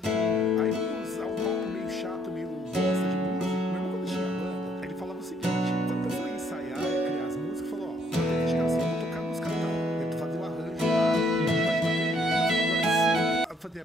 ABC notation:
X:1
M:4/4
L:1/16
Q:1/4=89
K:A
V:1 name="Violin"
z16 | z16 | z16 | z16 |
B4 e2 e2 f2 e2 g2 f2 |]
V:2 name="Steel-string acoustic guitar"
[A,,A,B,EA]4 [A,B,EA]4 [A,B,EA]8 | [A,,F,CFA]4 [F,CFA]4 [F,CFA]8 | [B,,F,B,DFc]4 [B,DFc]4 [B,DFc]8 | [E,,B,,E,A,B,E]4 [E,A,B,E]4 [E,G,B,F]8 |
[A,,E,A,B,E]2 [E,A,B,E]2 [A,,E,A,B,E] [A,B,E] [E,A,B,E]3 [A,B,E] [E,A,B,E]2 [A,,E,A,B,E]2 [E,A,B,E] [A,B,E] |]